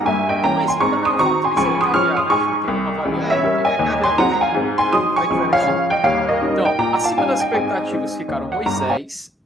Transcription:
0.05 0.37 G2 medium
0.05 0.27 A#3 soft
0.05 0.28 E5 medium
0.05 0.29 G#5 medium
0.29 0.42 D#5 medium
0.29 0.42 G5 medium
0.44 0.64 E3 soft
0.44 0.64 A#3 soft
0.44 0.64 C#4 soft
0.44 0.66 G5 medium
0.44 0.67 A#5 medium
0.68 0.81 G#5 medium
0.68 0.81 C6 medium
0.80 1.12 G#2 medium
0.80 1.02 C4 soft
0.80 1.03 A#5 medium
0.80 1.04 C#6 medium
1.05 1.17 C6 medium
1.05 1.18 D#6 loud
1.19 1.39 D#3 soft
1.19 1.40 C4 soft
1.19 1.40 F#4 medium
1.19 1.41 A#5 medium
1.19 1.42 C#6 loud
1.44 1.56 G#5 medium
1.44 1.56 C6 medium
1.57 1.87 C#2 medium
1.57 1.78 F3 medium
1.57 1.78 G#5 medium
1.57 1.80 C#6 medium
1.81 1.92 C6 medium
1.81 1.93 D#6 loud
1.94 2.14 F3 medium
1.94 2.14 C#4 medium
1.94 2.14 G#4 medium
1.94 2.16 C#6 medium
1.94 2.17 F6 loud
2.17 2.29 C6 medium
2.17 2.30 D#6 medium
2.30 2.61 G#2 medium
2.30 2.53 G#5 medium
2.30 2.53 C#6 medium
2.68 2.97 C2 medium
3.05 3.36 C#2 medium
3.05 3.27 E3 soft
3.30 3.64 C#5 medium
3.30 3.66 E5 medium
3.43 3.64 G3 medium
3.43 3.63 C#4 soft
3.43 3.64 A#4 medium
3.65 4.01 D#5 medium
3.65 4.02 G#5 medium
3.79 4.11 D#2 medium
4.04 4.17 G#5 medium
4.04 4.17 C6 loud
4.18 4.38 F#3 medium
4.18 4.38 C4 medium
4.18 4.39 G#4 medium
4.18 4.40 F#5 medium
4.18 4.41 A#5 loud
4.41 4.54 F5 medium
4.41 4.54 G#5 medium
4.54 4.86 G#2 medium
4.54 4.76 C4 soft
4.78 4.91 G#5 medium
4.78 4.91 C6 loud
4.93 5.13 F#3 soft
4.93 5.13 D#4 soft
4.93 5.13 G#4 soft
4.93 5.15 C6 medium
4.93 5.16 D#6 loud
5.16 5.51 G#5 medium
5.16 5.53 C#6 medium
5.30 5.61 C#2 medium
5.30 5.51 F3 medium
5.53 5.88 C#5 medium
5.53 5.90 F5 loud
5.67 5.87 F3 soft
5.67 5.87 C#4 soft
5.67 5.88 G#4 soft
5.90 6.04 D#5 medium
5.90 6.04 G5 medium
6.04 6.35 D#2 medium
6.04 6.25 G3 medium
6.04 6.27 C#5 medium
6.04 6.27 F5 medium
6.29 6.63 A#4 medium
6.29 6.64 D#5 medium
6.42 6.62 G3 soft
6.42 6.62 C#4 medium
6.42 6.63 D#4 soft
6.65 6.78 D#5 medium
6.65 6.78 G5 medium
6.78 7.10 A#2 medium
6.78 7.01 G5 medium
6.78 7.02 A#5 medium
7.04 7.16 F5 medium
7.04 7.16 A5 medium
7.18 7.38 G3 soft
7.18 7.38 C#4 soft
7.18 7.38 D#4 soft
7.18 7.39 F5 medium
7.18 7.40 G#5 medium
7.40 7.53 D#5 medium
7.40 7.53 G5 medium
7.54 7.85 G#2 medium
7.54 7.76 C4 soft
7.54 8.62 D#5 soft
7.54 8.66 G#5 medium
7.92 8.12 G#3 soft
7.92 8.12 C4 soft
7.92 8.12 D#4 soft
8.28 8.60 D#2 soft
8.52 8.65 F#5 medium
8.65 8.95 G1 medium
8.65 8.95 G2 medium
8.65 8.89 A#5 medium
8.90 8.97 C#5 soft
8.90 8.97 F5 soft
8.90 8.97 G#5 medium

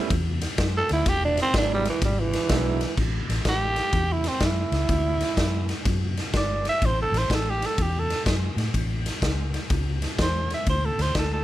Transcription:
0.10 0.44 E2 loud
0.10 kick loud
0.10 ride medium
0.41 snare soft
0.41 ride medium
0.58 0.80 F#2 medium
0.58 kick medium
0.58 snare loud
0.58 ride medium
0.77 0.91 A4 loud
0.89 1.02 D2 loud
0.89 1.10 E4 loud
0.89 snare soft
0.89 ride medium
1.06 1.40 E1 loud
1.06 1.23 G4 loud
1.06 kick medium
1.06 snare soft
1.06 ride medium
1.25 1.39 D4 loud
1.37 snare soft
1.37 ride medium
1.42 1.55 C4 loud
1.54 1.88 G#1 medium
1.54 1.83 F#3 medium
1.54 1.83 G#3 medium
1.54 1.83 B3 medium
1.54 1.83 D4 medium
1.54 1.71 D4 loud
1.54 1.83 E4 medium
1.54 kick medium
1.54 snare loud
1.54 ride medium
1.74 1.87 G3 loud
1.85 2.03 E3 medium
1.85 snare soft
1.85 ride medium
2.02 2.35 G#1 medium
2.02 2.21 G3 medium
2.02 kick loud
2.02 snare soft
2.02 ride medium
2.20 2.96 E3 loud
2.33 snare soft
2.33 ride medium
2.49 2.84 B1 medium
2.49 2.78 F#3 medium
2.49 2.78 G#3 medium
2.49 2.78 B3 medium
2.49 2.78 D4 medium
2.49 2.78 E4 loud
2.49 kick medium
2.49 snare loud
2.49 ride medium
2.81 snare soft
2.81 ride medium
2.97 3.20 A1 medium
2.97 kick medium
2.97 crash medium
3.29 3.41 A1 medium
3.29 snare soft
3.29 ride medium
3.45 3.79 A1 medium
3.45 4.14 G4 loud
3.45 kick medium
3.45 snare medium
3.45 ride medium
3.76 snare soft
3.76 ride medium
3.93 4.27 E2 medium
3.93 kick medium
3.93 ride medium
4.12 4.29 E4 medium
4.24 4.42 C4 medium
4.24 snare soft
4.24 ride medium
4.40 4.63 F#2 medium
4.40 kick medium
4.40 snare loud
4.40 ride medium
4.45 5.83 E4 medium
4.72 4.84 C#2 medium
4.72 snare soft
4.72 ride medium
4.89 5.23 D2 medium
4.89 kick medium
4.89 ride medium
5.21 snare soft
5.21 ride medium
5.37 5.71 F#2 medium
5.37 kick medium
5.37 snare medium
5.37 ride medium
5.69 snare soft
5.69 ride medium
5.85 6.19 F#2 medium
5.85 kick medium
5.85 snare soft
5.85 ride medium
6.17 snare soft
6.17 ride soft
6.33 6.68 G1 medium
6.33 6.67 D5 medium
6.33 kick medium
6.33 snare medium
6.33 ride medium
6.65 snare soft
6.65 ride medium
6.69 6.87 E5 medium
6.82 7.04 A1 medium
6.82 6.99 C5 medium
6.82 kick medium
6.82 ride medium
7.02 7.19 A4 medium
7.12 7.24 A1 medium
7.12 snare soft
7.12 ride medium
7.18 7.36 C5 medium
7.30 7.64 A1 medium
7.30 kick medium
7.30 snare loud
7.30 ride medium
7.34 7.52 A4 medium
7.50 7.68 G4 medium
7.62 7.84 A4 medium
7.62 snare soft
7.62 ride medium
7.78 8.12 E2 medium
7.78 kick medium
7.78 ride medium
7.82 8.01 G4 medium
7.99 8.23 A4 medium
8.10 snare soft
8.10 ride medium
8.26 8.48 F#2 medium
8.26 kick medium
8.26 snare medium
8.26 ride medium
8.56 8.68 A2 medium
8.56 snare soft
8.56 ride medium
8.74 9.08 A1 medium
8.74 kick medium
8.74 ride medium
9.06 snare soft
9.06 ride medium
9.22 9.56 C#2 medium
9.22 kick medium
9.22 snare medium
9.22 ride medium
9.54 snare soft
9.54 ride medium
9.70 10.05 C#2 medium
9.70 kick medium
9.70 ride medium
10.02 snare soft
10.02 ride medium
10.18 10.52 E2 medium
10.18 10.52 C5 medium
10.18 kick medium
10.18 snare loud
10.18 ride medium
10.50 10.68 E5 medium
10.50 snare soft
10.50 ride medium
10.66 10.89 D2 medium
10.66 10.87 C5 medium
10.66 kick medium
10.66 ride medium
10.85 11.03 A4 medium
10.98 11.10 D2 medium
10.98 11.16 C5 medium
10.98 snare soft
10.98 ride soft
11.15 11.44 D2 medium
11.15 11.32 A4 medium
11.15 kick medium
11.15 snare loud
11.15 ride medium
11.33 11.44 A4 medium

